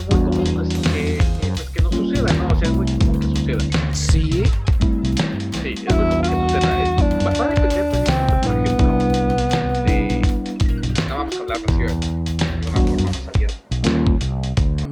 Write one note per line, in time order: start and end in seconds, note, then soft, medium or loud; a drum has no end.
0.09 1.38 E2 loud
0.09 1.13 G3 medium
0.09 1.14 B3 medium
0.09 1.14 D4 medium
0.09 1.15 F#4 medium
0.09 kick loud
0.09 closed hi-hat medium
0.32 closed hi-hat soft
0.46 closed hi-hat medium
0.70 closed hi-hat medium
0.83 snare loud
0.83 closed hi-hat medium
1.07 closed hi-hat soft
1.20 kick medium
1.20 closed hi-hat medium
1.42 1.54 F#2 medium
1.42 closed hi-hat soft
1.57 closed hi-hat medium
1.78 kick medium
1.78 closed hi-hat soft
1.91 2.00 F#3 medium
1.91 2.46 A#3 medium
1.91 2.47 C#4 medium
1.91 2.47 F4 medium
1.91 closed hi-hat medium
1.98 2.49 G3 medium
2.15 2.26 B1 medium
2.15 closed hi-hat medium
2.28 2.58 D#2 medium
2.28 snare loud
2.28 closed hi-hat medium
2.50 kick medium
2.63 2.95 C2 medium
2.63 3.67 G3 medium
2.63 3.67 A3 medium
2.63 3.67 C4 medium
2.63 3.68 E4 medium
2.63 closed hi-hat medium
2.87 closed hi-hat soft
3.01 4.28 D2 medium
3.01 kick loud
3.01 closed hi-hat medium
3.22 closed hi-hat soft
3.36 closed hi-hat medium
3.60 closed hi-hat medium
3.72 snare loud
3.72 closed hi-hat medium
3.96 closed hi-hat soft
4.09 kick medium
4.09 closed hi-hat medium
4.31 4.43 C2 medium
4.31 closed hi-hat soft
4.45 kick medium
4.45 closed hi-hat medium
4.67 kick medium
4.67 closed hi-hat soft
4.80 5.84 G3 medium
4.80 5.84 A3 medium
4.80 5.84 C4 medium
4.80 5.85 E4 medium
4.80 kick medium
4.80 closed hi-hat medium
5.03 5.15 C2 medium
5.03 closed hi-hat medium
5.17 snare loud
5.17 closed hi-hat medium
5.40 closed hi-hat soft
5.54 snare soft
5.54 closed hi-hat medium
5.76 closed hi-hat medium
5.87 7.17 E2 loud
5.87 6.92 G3 medium
5.87 6.92 B3 medium
5.87 6.92 D4 medium
5.87 5.93 F#4 medium
5.87 6.93 F#4 medium
5.87 kick loud
5.87 closed hi-hat medium
5.92 6.22 E4 loud
6.11 closed hi-hat soft
6.23 6.30 F4 medium
6.23 closed hi-hat medium
6.28 7.03 F#4 loud
6.49 closed hi-hat medium
6.61 snare medium
6.61 closed hi-hat medium
6.85 closed hi-hat soft
6.97 7.25 G3 medium
6.97 7.26 B3 medium
6.97 7.26 D4 medium
6.97 7.26 E4 medium
6.97 kick medium
6.97 closed hi-hat medium
7.01 8.11 D4 loud
7.20 7.32 F#2 medium
7.20 closed hi-hat soft
7.35 closed hi-hat medium
7.56 kick medium
7.56 closed hi-hat soft
7.70 closed hi-hat medium
7.93 8.04 B1 medium
7.93 closed hi-hat soft
8.06 8.37 C#2 medium
8.06 8.47 C4 medium
8.06 snare loud
8.06 closed hi-hat medium
8.29 kick loud
8.42 8.73 A#1 medium
8.42 8.77 G3 medium
8.42 8.78 B3 medium
8.42 8.78 D4 soft
8.42 8.79 E4 medium
8.42 closed hi-hat medium
8.46 10.61 B3 medium
8.66 closed hi-hat soft
8.78 10.06 C2 loud
8.78 9.33 G3 medium
8.78 9.33 B3 medium
8.78 9.33 D4 medium
8.78 9.34 E4 medium
8.78 kick loud
8.78 closed hi-hat medium
9.01 closed hi-hat soft
9.14 closed hi-hat medium
9.38 closed hi-hat medium
9.51 snare loud
9.51 closed hi-hat medium
9.75 closed hi-hat soft
9.86 10.90 G3 medium
9.86 10.90 B3 medium
9.86 10.90 D4 medium
9.86 10.91 E4 medium
9.86 kick medium
9.86 closed hi-hat medium
10.10 10.21 B1 medium
10.10 closed hi-hat medium
10.23 kick medium
10.23 closed hi-hat medium
10.46 closed hi-hat soft
10.60 kick medium
10.60 closed hi-hat medium
10.83 10.94 B1 medium
10.83 closed hi-hat soft
10.95 snare loud
10.95 closed hi-hat medium
11.18 11.31 E4 medium
11.32 11.53 F#4 medium
11.32 closed hi-hat medium
11.54 11.89 E4 medium
11.54 closed hi-hat soft
11.68 12.95 E2 loud
11.68 kick loud
11.68 closed hi-hat medium
11.89 closed hi-hat soft
12.02 closed hi-hat medium
12.26 closed hi-hat medium
12.39 snare medium
12.39 closed hi-hat medium
12.62 closed hi-hat soft
12.74 13.03 G3 medium
12.74 13.04 B3 medium
12.74 13.04 D4 medium
12.74 13.05 F#4 medium
12.74 kick medium
12.74 closed hi-hat medium
12.98 13.10 F#2 medium
12.98 closed hi-hat medium
13.13 closed hi-hat medium
13.34 kick medium
13.34 closed hi-hat soft
13.49 closed hi-hat medium
13.71 13.83 B1 medium
13.71 closed hi-hat medium
13.83 14.15 D#2 medium
13.83 14.12 G3 medium
13.83 14.12 A#3 medium
13.83 14.13 C#4 medium
13.83 14.13 F4 medium
13.83 snare medium
13.83 closed hi-hat medium
14.07 kick medium
14.21 14.51 C2 medium
14.21 closed hi-hat medium
14.44 closed hi-hat soft
14.57 14.85 D2 loud
14.57 kick loud
14.57 closed hi-hat medium
14.78 closed hi-hat soft